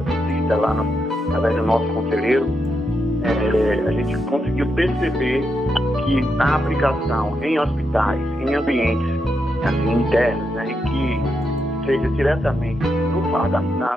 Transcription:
Already playing: E3 A3
0.06 E2 E3 B3 D4 A4
0.10 A4
0.48 B3 D4 A4
0.68 D2
1.10 B4
1.28 E2 D5
1.50 B4
1.66 E3 B3
1.71 D4 A4
2.11 F#4
2.31 E4
2.48 D2
2.87 A#1
3.24 B1 B2 F#3 A3 B3 D4
3.28 D4 F#4 A4
3.67 A3 D4 F#4
3.87 A1
4.47 B1
4.85 B2 A3 F#4
4.90 D4 F#4
5.15 A4
5.42 A4
5.66 B1 B4
5.94 D5
6.06 A1
6.22 D5
6.43 C#2 C#3 E3 B3 C#4
6.47 E4 G#4 C#5
6.74 B4
6.85 B3 E4 G#4
7.01 G#4
7.05 D2
7.65 C#2
8.06 B3 E4
8.10 G#4
8.47 E5
8.85 E2 C#5
9.24 C2 B4
9.47 B4
9.62 C#2 C#3 E3 A3 C#4 E4
9.66 G#4 G#5
9.86 A4
10.05 A3 E4 A4
10.24 B1
10.66 F#4
10.84 C#2 E4
11.22 C#3 A3 F#4
11.26 E4 G#4
11.45 E4
12.03 C#2
12.43 A1
12.80 E2 E3 B3 D4 B4
12.85 A4
13.22 B3 D4 A4
13.43 F#2

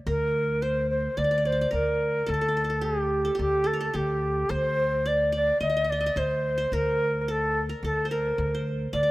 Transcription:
0.07 D2 A#4
0.62 C5
0.90 C5
1.17 D2 D5
1.24 D5
1.31 D5
1.38 D5
1.45 C5 D5
1.52 D5
1.61 D5
1.71 D2 A#4
2.27 D2 A4
2.34 A4
2.41 A4
2.48 A4
2.57 A4
2.64 A4
2.70 A4
2.81 G4
3.25 A4
3.35 G4
3.39 D2 G4
3.64 A4
3.73 A#4
3.81 A4
3.94 D2 G4
4.49 D2 C5
5.06 D5
5.32 D5
5.61 D2 D#5
5.70 D#5
5.77 D#5
5.84 D#5
5.90 D5 D#5
6.01 D#5
6.06 D#5
6.16 D2 C5
6.58 C5
6.72 D2 A#4
7.21 A#4
7.28 A4
7.69 A#4
7.83 D2 A4
8.05 C5
8.10 A#4
8.38 D2
8.55 C5
8.93 D2 D5
9.03 D5

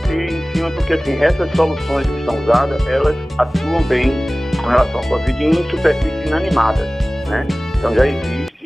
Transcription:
0.03 D2 D4 F#4 A4 D5, kick, closed hi-hat
0.28 D2 F#4 A4 B4, closed hi-hat
0.55 D2 F#4 B4, snare, closed hi-hat
0.78 D2 A4 C#5, kick, closed hi-hat
1.01 D5, closed hi-hat
1.05 D2 F#4 A4
1.30 D2, kick, closed hi-hat
1.52 E2 A4 D5, snare, closed hi-hat
1.77 C#2 G4 A4 B4, open hi-hat
2.04 D2 D4 F#4, kick, closed hi-hat
2.08 A4
2.29 D2 D4 F#4, closed hi-hat
2.54 D2, snare, closed hi-hat
2.79 D2 A4 C#5, kick, closed hi-hat
3.04 D2 F#4 B4, kick, closed hi-hat
3.30 D2 A4 C#5, closed hi-hat
3.54 E2 A4 D5, snare, closed hi-hat
3.78 B1 D4 F#4 G4 A4 B4, kick, open hi-hat
4.02 C#2 C#4 E4 A4 C#5, kick, closed hi-hat
4.28 C#2 E4 G4 B4, closed hi-hat
4.53 C#2 E4 A4, snare, closed hi-hat
4.78 C#2 G4 B4 C#5, kick, closed hi-hat
5.02 C#2 E4 A4 E5, closed hi-hat
5.27 C#2, kick, closed hi-hat
5.52 D2 A4 B4 C#5, snare, closed hi-hat
5.76 B1 F#4 A4 C#5, open hi-hat
6.00 C#2 C#4 E4 A4, kick, closed hi-hat
6.25 C#2 C#4 E4, closed hi-hat
6.49 C#2, snare, closed hi-hat
6.76 C#2 G4 B4, kick, closed hi-hat
7.00 C#2 E4 A4, kick, closed hi-hat
7.23 C#2 C#4 E4 G4 A4 B4, closed hi-hat
7.49 E2 A4 C#5, snare, closed hi-hat
7.74 D2 F#4 A4, kick, open hi-hat
7.98 E2 B3 E4 G4 C#5, kick, closed hi-hat
8.23 E2 F#4 A4 B4, closed hi-hat

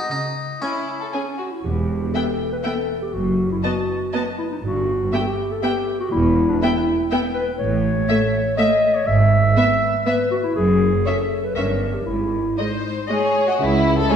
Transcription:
0.00 D#4
0.11 C#3 D#4
0.61 C#4 E4 G#5
1.00 A4
1.12 C#4 G#4 G#5
1.38 F#4
1.51 E4
1.64 E1 E2 G4
2.14 B3 A4 E5 G5
2.52 B4
2.64 B3 A4 E5 G5
3.02 G4
3.14 F#1 F#2 F#4
3.52 E4
3.63 B3 F#4 D#5 A5
4.13 B3 D#5 A5
4.38 E4
4.52 D#4
4.63 G1 G2 F#4
5.12 B3 G4 E5 G5
5.21 A4
5.27 G4
5.52 A4
5.62 B3 G4 E5 G5
6.00 F#4
6.12 E1 E2 E4
6.49 D4
6.61 B3 E4 E5 G5
7.11 B3 E5 G5
7.34 B4
7.59 A1 A2 C#5
8.09 A3 E5
8.57 A3 D#5 E5
8.95 C#5
9.07 G#1 G#2 E5
9.57 B3 E5
10.05 B3 B4 E5
10.31 F#4
10.44 E4
10.55 F#1 F#2 G#4
11.05 C#4 A4 C#5 E5
11.45 B4
11.55 G1 G2 C#4 A#4 C#5 E5
11.94 G4
12.06 G#1 G#2 E4
12.57 G#3 D#4 C5 D#5
13.08 G#3 G#4 C#5 D#5 G#5
13.47 F#4 D#5 F#5
13.59 C#2 G#3 C#4 E4 E5
13.96 A4 A5
14.09 G#3 G#4 C#5 G#5

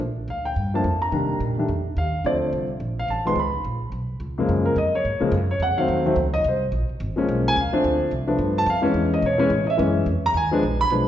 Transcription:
0.00 A#1
0.28 D2 F5
0.45 G5
0.56 G2
0.74 F3 A3 A#3 D4 A5
0.84 F2
1.02 A#5
1.12 C3 D#3 G3 A#3 D4
1.40 A#2
1.58 D#3 G3 A3 D4
1.68 F2
1.97 D#2 F5
2.24 D2 D3 F3 A3 C4 D5
2.53 C2
2.80 A#1
2.99 F5
3.08 A1 A5
3.25 D#3 F3 G#3 B3 C6
3.35 C#2 B5
3.65 A#1
3.92 B1
4.20 C#2
4.38 F#2 C#3 F3 G#3 A#3
4.49 F#2
4.66 A#4
4.76 F2 D#5
4.95 C#5
5.05 G#2
5.20 C#3 F3 G#3 A#3, muted upright bass stroke
5.32 F#2
5.51 C#5
5.60 F2 F#5
5.78 D#3 F#3 A3 C4 F5
5.88 D#2
6.05 D#3 F#3 A3 C4
6.16 C#2
6.34 D#5
6.44 C2 C5
6.72 A#1
6.89 muted upright bass stroke
7.00 G#1
7.16 F3 G#3 A#3 C#4, muted upright bass stroke
7.29 B1
7.48 G#5
7.56 C#2
7.61 F5
7.73 F3 A3 C4 D4, muted upright bass stroke
7.84 D2
8.11 C2
8.27 F3 A3 B3 D4
8.39 G2
8.58 A5
8.66 F2 F5
8.82 E3 G#3 B3 C#4
8.94 E2
9.14 D#5
9.22 B2 C#5
9.38 E3 G#3 B3 C#4
9.50 A2
9.70 E5
9.77 F#2 E3 G#3 B3 C#4
10.06 F2
10.26 A#5
10.34 D#2 G#5
10.51 F3 G#3 B3 D4
10.63 A#1
10.81 B5
10.90 B1 F3 G#3 B3 D4

